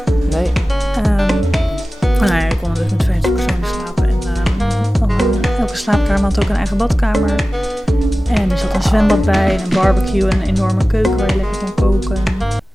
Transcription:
0.07 B1 C#4 D4 A4, kick, closed hi-hat, shaker
0.21 closed hi-hat
0.32 open hi-hat, shaker
0.45 B1, snare, closed hi-hat, shaker
0.56 finger snap, kick, snare, shaker
0.70 F#1 C#4, closed hi-hat
0.80 open hi-hat, shaker
0.94 closed hi-hat, shaker
1.05 kick, closed hi-hat, shaker
1.18 D4, snare
1.29 A1 C#4 D4 A4, finger snap, cross-stick, open hi-hat, shaker
1.43 E2, snare, closed hi-hat, shaker
1.54 E4, finger snap, kick, snare, closed hi-hat, shaker
1.67 F#1
1.78 snare, open hi-hat, shaker
1.85 closed hi-hat
1.92 closed hi-hat, shaker
2.02 G#1 B3 F#4 A#4, kick, closed hi-hat, shaker
2.16 open hi-hat
2.26 open hi-hat, shaker
2.40 G#1, closed hi-hat, shaker
2.51 finger snap, kick, snare, shaker
2.65 G#2, closed hi-hat
2.75 open hi-hat, shaker
2.89 closed hi-hat, shaker
3.00 kick, closed hi-hat, shaker
3.13 closed hi-hat
3.24 B1 B3 F#4 A#4, cross-stick, open hi-hat, shaker
3.38 G#1 B3, closed hi-hat, shaker
3.49 finger snap, kick, snare, closed hi-hat, shaker
3.62 G#3, closed hi-hat
3.73 open hi-hat, shaker
3.80 closed hi-hat
3.87 closed hi-hat, shaker
3.97 G#1 B3 F#4 A#4, kick, closed hi-hat, shaker
4.11 closed hi-hat
4.21 open hi-hat, shaker
4.35 G#1, snare, closed hi-hat, shaker
4.46 finger snap, kick, snare, shaker
4.60 G#2 A#3, closed hi-hat
4.71 open hi-hat, shaker
4.84 closed hi-hat, shaker
4.95 kick, closed hi-hat, shaker
5.09 G#3, snare
5.19 B1 B3 F#4 A#4, finger snap, cross-stick, open hi-hat, shaker
5.33 G#1, snare, closed hi-hat, shaker
5.44 B3, finger snap, kick, snare, closed hi-hat, shaker
5.68 snare, open hi-hat, shaker
5.75 closed hi-hat
5.82 closed hi-hat, shaker
5.93 B1 C#4 D4 A4, kick, closed hi-hat, shaker
6.06 open hi-hat
6.17 open hi-hat, shaker
6.31 B1, closed hi-hat, shaker
6.42 finger snap, kick, snare, shaker
6.55 F#1, closed hi-hat
6.66 open hi-hat, shaker
6.79 closed hi-hat, shaker
6.90 kick, closed hi-hat, shaker
7.04 closed hi-hat
7.15 D2 C#4 D4 A4, cross-stick, open hi-hat, shaker
7.28 B1 D4, closed hi-hat, shaker
7.38 finger snap, kick, snare, closed hi-hat, shaker
7.52 B3, closed hi-hat
7.63 open hi-hat, shaker
7.70 closed hi-hat
7.77 closed hi-hat, shaker
7.88 B1 C#4 D4 A4, kick, closed hi-hat, shaker
8.01 closed hi-hat, open hi-hat
8.12 open hi-hat, shaker
8.26 B1, snare, closed hi-hat, shaker
8.36 finger snap, kick, snare, shaker
8.50 F#1 C#4, closed hi-hat
8.61 snare, open hi-hat, shaker
8.75 cross-stick, closed hi-hat, shaker
8.85 kick, snare, closed hi-hat, shaker
8.98 D4, shaker
9.10 A1 C#4 D4 A4, finger snap, cross-stick, open hi-hat, shaker
9.23 E2, closed hi-hat, shaker
9.34 E4, finger snap, snare, closed hi-hat, shaker
9.48 F#1, snare
9.58 snare, open hi-hat, shaker
9.65 closed hi-hat
9.72 snare, closed hi-hat, shaker
9.83 G#1 B3 F#4 A#4, kick, closed hi-hat, shaker
9.97 open hi-hat
10.07 open hi-hat, shaker
10.21 G#1, closed hi-hat, shaker
10.31 finger snap, kick, snare, shaker
10.45 G#2, closed hi-hat
10.56 open hi-hat, shaker
10.70 closed hi-hat, shaker
10.80 kick, closed hi-hat, shaker
10.95 closed hi-hat
11.05 B1 B3 F#4 A#4, cross-stick, open hi-hat, shaker
11.18 G#1 B3, closed hi-hat, shaker
11.29 finger snap, kick, snare, closed hi-hat, shaker
11.43 G#3, closed hi-hat
11.54 open hi-hat, shaker
11.60 closed hi-hat
11.67 closed hi-hat, shaker
11.78 G#1 B3 F#4 A#4, kick, closed hi-hat, shaker
11.92 closed hi-hat
12.02 open hi-hat, shaker
12.16 G#1, snare, closed hi-hat, shaker
12.26 finger snap, kick, snare, shaker
12.40 G#2 A#3, closed hi-hat
12.51 open hi-hat, shaker

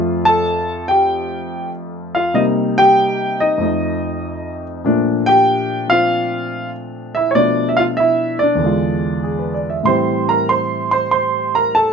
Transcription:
Already playing: F2 F3 A3 F4
0.25 A4 A5
0.88 G4 G5
2.15 F4 F5
2.34 C3 G3 A#3 D#4 D#5
2.78 G4 G5
3.40 D#4 D#5
3.58 F2 F3 A3
3.62 D#4
4.84 A#2 F3 A3 D4
5.26 G4 G5
5.88 F3 C4 F4 F5
7.15 E4 E5
7.31 B2 C#5
7.35 F3 A3 D4 D5
7.69 E5
7.77 F4 F5
7.97 E4 E5
8.39 D4 D5
8.55 E2 D3
8.63 G#3 F4
9.23 G#4
9.39 B4
9.54 D5
9.70 E5
9.83 A2 E3 G3 C5 C6
9.88 C4
10.29 A#4 A#5
10.49 C5 C6
10.91 C5 C6
11.11 C5 C6
11.55 A#4 A#5
11.75 A4 A5

